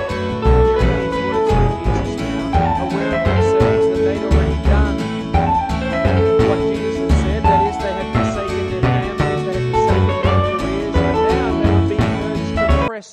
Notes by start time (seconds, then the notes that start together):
0.08 F#2 D3 A3 D4 F#4 B4
0.29 A2 A3 D4 F#4
0.42 B1 D3 A3 D4 A4
0.47 F#4
0.65 A3 D4 F#4, muted upright bass stroke
0.76 A2 A3 B4
0.80 A1 E3 C#4 E4
1.00 A3 C#4 E4, muted upright bass stroke
1.12 F#2 E3 A3 C#4 E4 B4
1.32 E2 A3 C#4 E4 A4
1.47 E1 E2 B2 E3 G#3 B3 E4 G#4
1.68 E3 G#3 B3 E4, muted upright bass stroke
1.84 G#1 E3 G#3 B3 E4
2.04 E3 G#3 B3 E4, muted upright bass stroke
2.17 A1 A2 E3 A3 C#4 E4
2.39 A1 A3 C#4 E4
2.52 E2 E3 A3 C#4 E4 G5
2.65 A5
2.75 A3 C#4 E4 G5, muted upright bass stroke
2.88 D2 A2 E3 A3 C#4 E4 E5
3.01 C5
3.10 E2 A3 C#4 E4 E5
3.25 F#2 E3 A3 C#4 E4 C5
3.36 A4
3.45 A3 C#4 E4, muted upright bass stroke
3.60 A2 E3 A3 C#4 E4
3.81 A3 C#4 E4, muted upright bass stroke
3.94 F#2 E3 A3 C#4 E4
4.15 E2 A3 C#4 E4
4.31 D2 A2 E3 A3 C#4 E4
4.50 A3 C#4 E4, muted upright bass stroke
4.64 C#2 E3 A3 C#4 E4
4.85 A3 C#4 E4, muted upright bass stroke
4.98 A1 A2 E3 A3 C#4 E4
5.19 A1 A3 C#4 E4
5.34 E2 E3 A3 C#4 E4 G5
5.47 A5
5.54 A3 C#4 E4, muted upright bass stroke
5.59 G5
5.69 D2 A2 E3 A3 C#4 E4 E5
5.82 C5
5.89 E2 A3 C#4 E4 E5
6.05 F#2 E3 A3 C#4 E4 C5
6.17 A4
6.25 A3 C#4 E4, muted upright bass stroke
6.39 A2 E3 A3 C#4 E4
6.59 A3 C#4 E4, muted upright bass stroke
6.74 F#2 E3 A3 C#4 E4
6.95 E2 A3 C#4 E4
7.09 D2 A2 E3 A3 C#4 E4
7.29 A3 C#4 E4, muted upright bass stroke
7.44 E2 E3 A3 C#4 E4 A5
7.65 A3 C#4 E4 F#5, muted upright bass stroke
7.79 D2 D3 A3 D4 F#4 E5
8.00 D2 A3 D4 F#4 D5
8.13 A2 D3 A3 D4 F#4 E5
8.34 A3 D4 F#4 D#5, muted upright bass stroke
8.47 F#2 D3 A3 D4 F#4 D5
8.68 A2 A3 D4 F#4 C#5
8.83 B2 D3 A3 D4 F#4 D5
9.02 A3 D4 F#4, muted upright bass stroke
9.18 D3 A3 D4 F#4
9.37 A3 D4 F#4, muted upright bass stroke
9.52 B2 D3 A3 D4 F#4
9.73 A2 A3 D4 F#4 A4
9.87 F#2 D3 A3 D4 F#4 B4
10.09 A3 D4 F#4 C#5, muted upright bass stroke
10.23 F#2 D3 A3 D4 F#4 D5
10.44 A3 D4 F#4, muted upright bass stroke
10.59 A1 A2 E3 A3 C#4 E4
10.80 A1 A3 C#4 E4
10.94 E2 E3 A3 C#4 B4
10.98 E4
11.14 A3 C#4 E4 A4, muted upright bass stroke
11.29 D2 A2 E3 A3 C#4 E4 F#4
11.49 E2 A3 C#4 E4
11.64 F#2 E3 A3 C#4 E4
11.85 A3 C#4 E4, muted upright bass stroke
11.98 A2 E3 A3 C#4
12.03 E4
12.20 A3 C#4 E4, muted upright bass stroke
12.35 F#2 E3 A3 C#4 E4
12.54 E2 A3 C#4 E4 E5
12.69 D2 A2 E3 A3 C#4 E4 C#5
12.81 B4